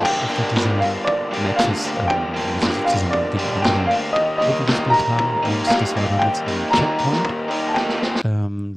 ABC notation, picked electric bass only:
X:1
M:4/4
L:1/8
Q:1/4=117
K:Gm
V:1 name="Picked electric bass" clef=bass
G,,, G,,, G,,, G,,, G,,, G,,, D,, D,, | G,,, G,,, G,,, G,,, G,,, G,,, D,, D,, | E,, E,, E,, E,, E,, E,, B,, B,, | E,, E,, E,, E,, E,, E,, G,,, _A,,, |]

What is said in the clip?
auch öfter diese Matches, ähm, wo sie sozusagen dann gegen andere Gruppen gespielt haben und das war damals im Checkpoint. Ähm,